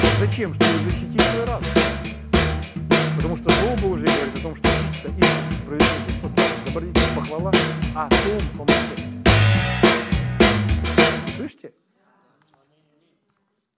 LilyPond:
<<
  \new Staff \with { instrumentName = "Upright bass" } { \clef bass \time 4/4 \key gis \minor \tempo 4 = 104 gis,,8 r16 gis,,16 gis,8 dis,8 b,,8. cis,8. d,8 | dis,8 r16 dis,16 dis8 ais,,8 cis,8. ais,,8. d,8 | dis,8 r16 dis,16 dis8 ais,,8 fis,,8. ais,,8. d,8 | dis,8 r16 dis,16 dis8 ais,,8 cis,8. ais,,16 dis,16 r16 g,,8 |
gis,,8 b,,8 r8 b,,8 gis,8 dis,4 g,,8 | }
  \new DrumStaff \with { instrumentName = "Drums" } \drummode { \time 4/4 <hh bd sn>8 hh8 <hh sn>8 <hh bd>8 <hh bd sn>8 <hh bd>16 sn16 <hh sn>8 hh8 | <hh bd sn>8 hh8 <hh sn>8 <hh bd>8 <hh bd sn>8 <hh bd>8 <hh sn>8 hh8 | <hh bd sn>8 hh8 <hh sn>8 <hh bd>8 <hh bd sn>8 <hh bd>8 <hh sn>8 hh8 | <hh bd sn>8 hh8 <hh sn>8 <hh bd>8 <hh bd sn>8 <hh bd>8 <hh sn>8 hh8 |
<cymc bd sn>8 hh8 <hh sn>8 <hh bd>8 <hh bd sn>8 <hh bd>16 sn16 <hh sn>8 hh8 | }
>>